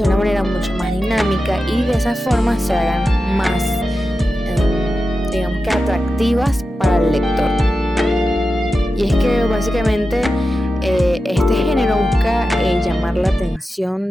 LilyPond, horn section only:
\new Staff \with { instrumentName = "Horn section" } { \time 6/8 \key g \minor \tempo 4. = 53 <e cis' gis'>4 r8 <ees d' g'>4 r8 | <d f bes>2~ <d f bes>8 r8 | <cis a fis'>4 r8 <ees ees' g'>4 r8 | <f d' a'>2~ <f d' a'>8 r8 |
<e cis' gis'>4 r8 <ees ees' g'>4 r8 | <d bes f'>2~ <d bes f'>8 r8 | }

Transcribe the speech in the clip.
de una manera mucho más dinámica y de esa forma se hagan más, em, digamos que atractivas para el lector. Y es que básicamente eh, este género busca eh, llamar la atención